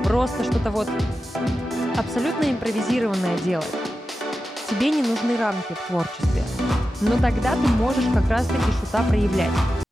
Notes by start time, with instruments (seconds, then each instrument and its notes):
Already playing: detuned saw bass B1, supersaw synth B3 D4 F#4 D5 A5
0.04 kick, snare, closed hi-hat
0.16 detuned saw bass B1, supersaw synth B3 D4 F#4 D5 A5
0.28 open hi-hat
0.40 closed hi-hat
0.52 detuned saw bass E2, kick, snare, closed hi-hat
0.76 open hi-hat
0.87 detuned saw bass E2, supersaw synth B3 E4 G4 E5 G5, closed hi-hat
0.99 kick, snare, closed hi-hat
1.11 open hi-hat
1.23 open hi-hat
1.35 detuned saw bass E2, supersaw synth B3 E4 G4 E5 G5, closed hi-hat
1.47 kick, snare, closed hi-hat
1.59 closed hi-hat
1.71 detuned saw bass E2, supersaw synth B3 E4 G4 E5 A5, open hi-hat
1.83 closed hi-hat
1.95 kick, snare, closed hi-hat
2.06 detuned saw bass E2, supersaw synth B3 E4 G4 E5 A5
2.18 open hi-hat
2.30 closed hi-hat
2.42 detuned saw bass D2, supersaw synth A3 D4 F#4 D5 F#5, kick, snare, closed hi-hat
2.66 snare, open hi-hat
2.78 detuned saw bass D2, supersaw synth A3 D4 F#4 D5 F#5, closed hi-hat
2.90 kick, snare, closed hi-hat
3.02 closed hi-hat
3.14 snare, open hi-hat
3.25 detuned saw bass D2, supersaw synth A3 D4 F#4 D5 F#5, closed hi-hat
3.37 detuned saw bass D2, supersaw synth A3 D4 F#4 F#5, kick, snare, closed hi-hat
3.49 closed hi-hat
3.61 snare, open hi-hat
3.73 detuned saw bass D2, supersaw synth A3 D4 F#4 D5 F#5, closed hi-hat
3.85 kick, snare, closed hi-hat
4.09 snare, open hi-hat
4.21 detuned saw bass D2, supersaw synth A3 D4 F#4 D5 F#5
4.33 detuned saw bass G1, supersaw synth F#4, kick, snare, closed hi-hat
4.45 snare
4.57 snare, open hi-hat
4.68 detuned saw bass G1, supersaw synth A3 D4 F#4 D5 F#5, snare, closed hi-hat
4.80 detuned saw bass G1, supersaw synth A3 D4 F#4 D5 F#5, kick, snare, closed hi-hat
4.92 snare, open hi-hat
5.04 snare, open hi-hat
5.16 detuned saw bass G1, supersaw synth A3 D4 F#4 D5 F#5, snare, closed hi-hat
5.28 supersaw synth A3 D4 F#4 D5 F#5
5.52 supersaw synth A3 D4 F#4 D5 F#5
5.76 supersaw synth A3 D4 F#4 D5 F#5
5.99 supersaw synth A3 D4 F#4 D5 F#5
6.23 detuned saw bass B1, supersaw synth B3 D4 F#4 D5 F#5, kick, closed hi-hat, crash
6.35 closed hi-hat
6.47 open hi-hat
6.59 detuned saw bass B1, supersaw synth B3 D4 F#4 D5 F#5, closed hi-hat
6.71 kick, clap, closed hi-hat
6.83 closed hi-hat
6.95 open hi-hat
7.06 detuned saw bass B1, supersaw synth B3 D4 F#4 D5 F#5, closed hi-hat
7.18 kick, closed hi-hat
7.30 closed hi-hat
7.42 detuned saw bass B1, supersaw synth B3 D4 F#4 D5 A5, open hi-hat
7.54 closed hi-hat
7.66 kick, clap, closed hi-hat
7.78 detuned saw bass B1, supersaw synth B3 D4 F#4 D5 A5, closed hi-hat
7.90 open hi-hat
8.02 closed hi-hat
8.14 detuned saw bass E2, supersaw synth B3 E4 G4 E5 G5, kick, closed hi-hat
8.26 closed hi-hat
8.37 open hi-hat
8.49 detuned saw bass E2, supersaw synth B3 E4 G4 E5 G5, closed hi-hat
8.61 kick, clap, closed hi-hat
8.73 open hi-hat
8.85 open hi-hat
8.97 detuned saw bass E2, supersaw synth B3 E4 G4 E5 G5, closed hi-hat
9.09 kick, closed hi-hat
9.21 closed hi-hat
9.33 detuned saw bass E2, supersaw synth B3 E4 G4 E5 A5, open hi-hat
9.45 closed hi-hat
9.56 kick, clap, closed hi-hat
9.68 detuned saw bass E2, supersaw synth B3 E4 G4 E5 A5, closed hi-hat